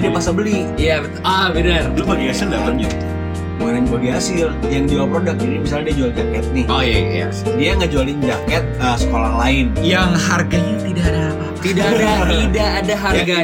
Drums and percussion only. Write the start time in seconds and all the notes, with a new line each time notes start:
0.01 closed hi-hat, shaker
0.26 closed hi-hat, shaker
0.52 cross-stick, closed hi-hat, shaker
0.78 kick, closed hi-hat, shaker
1.03 closed hi-hat, shaker
1.29 cross-stick, closed hi-hat, shaker
1.55 closed hi-hat, shaker
1.80 kick, cross-stick, closed hi-hat, shaker
2.06 closed hi-hat, shaker
2.32 closed hi-hat, shaker
2.57 closed hi-hat, shaker
2.83 kick, cross-stick, closed hi-hat, shaker
3.09 closed hi-hat, shaker
3.34 closed hi-hat, shaker
3.60 cross-stick, closed hi-hat, shaker
3.86 kick, closed hi-hat, shaker
4.11 closed hi-hat, shaker
4.37 closed hi-hat, shaker
4.62 cross-stick, closed hi-hat, shaker
4.88 kick, closed hi-hat, shaker
5.14 closed hi-hat, shaker
5.39 cross-stick, closed hi-hat, shaker
5.65 closed hi-hat, shaker
5.91 kick, cross-stick, closed hi-hat, shaker
6.16 closed hi-hat, shaker
6.42 closed hi-hat, shaker
6.68 closed hi-hat, shaker
6.93 kick, cross-stick, closed hi-hat, shaker
7.19 closed hi-hat, shaker
7.45 closed hi-hat, shaker
7.70 kick, cross-stick, closed hi-hat, shaker
7.96 kick, closed hi-hat, shaker
8.22 closed hi-hat, shaker
8.48 snare, shaker
8.64 mid tom
8.74 shaker
8.81 floor tom
8.99 kick, closed hi-hat, shaker
9.24 closed hi-hat, shaker
9.50 cross-stick, closed hi-hat
9.76 closed hi-hat, shaker
10.01 kick, cross-stick, closed hi-hat, shaker
10.27 closed hi-hat, shaker
10.53 closed hi-hat, shaker
10.79 closed hi-hat, shaker
11.04 kick, cross-stick, closed hi-hat, shaker
11.30 closed hi-hat, shaker
11.56 closed hi-hat, shaker
11.81 cross-stick, closed hi-hat, shaker
12.07 kick, closed hi-hat, shaker
12.32 closed hi-hat, shaker
12.58 closed hi-hat
12.84 cross-stick, closed hi-hat, shaker
13.09 kick, closed hi-hat, shaker